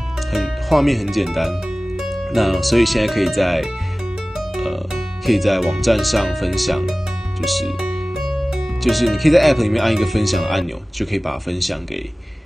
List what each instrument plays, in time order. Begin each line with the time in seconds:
Already playing: cuban tres E4
0.00 upright bass B1
0.17 cuban tres D#4
0.35 cuban tres D#4
0.71 cuban tres A4
0.89 upright bass F#2
1.08 cuban tres F#4
1.27 cuban tres A4
1.43 upright bass F#2, cuban tres D#5
1.62 cuban tres F#4
1.99 cuban tres C#5
2.35 upright bass C#2, cuban tres F#4
2.54 cuban tres C#5
2.72 cuban tres E4
2.89 upright bass B1
3.08 cuban tres D#4
3.26 cuban tres D#4
3.63 cuban tres A4
3.80 upright bass F#2
3.99 cuban tres F#4
4.18 cuban tres A4
4.35 upright bass F#2, cuban tres D#5
4.54 cuban tres F#4
4.91 cuban tres F#4
5.25 upright bass F#2, cuban tres C#5
5.62 cuban tres F#4
5.79 upright bass B1
5.99 cuban tres D#4
6.16 cuban tres D#4
6.53 cuban tres F#4
6.70 upright bass F#2
6.88 cuban tres D#5
7.07 cuban tres F#4
7.25 upright bass F#2
7.43 cuban tres C#5
7.79 cuban tres F#4
8.14 upright bass C#2, cuban tres C#5
8.53 cuban tres F#4
8.69 upright bass B1
8.89 cuban tres D#4
9.06 cuban tres D#4
9.43 cuban tres F#4
9.59 upright bass F#2
9.79 cuban tres D#5
9.97 cuban tres F#4
10.13 upright bass F#2
10.33 cuban tres C#5